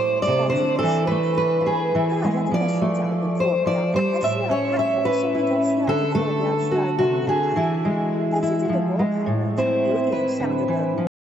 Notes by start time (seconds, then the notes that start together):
Already playing: A2 A3 E4 C5
0.22 D5
0.27 C3
0.50 D3 C5
0.79 A4
0.83 E3
1.07 A3 B4
1.37 B4
1.61 F4
1.66 G#4
1.95 E3 E4
2.24 G#3
2.52 F3 D5
2.81 A3
3.40 C5
3.66 F3 D5
3.94 G3 C5
4.21 A2 E5
4.50 C#4 C#5
4.79 E5
5.05 B4
5.35 E4
5.87 D3 A4
6.15 A3 A4
6.71 F#4
6.99 C3 F#4
7.27 D3 G#4
7.56 E3 E4
7.85 G#3
8.43 E4
8.69 F3
8.99 G#3
9.26 A2
9.58 C4 E4 C5
10.12 B4
10.40 D3
10.68 E3
10.98 F3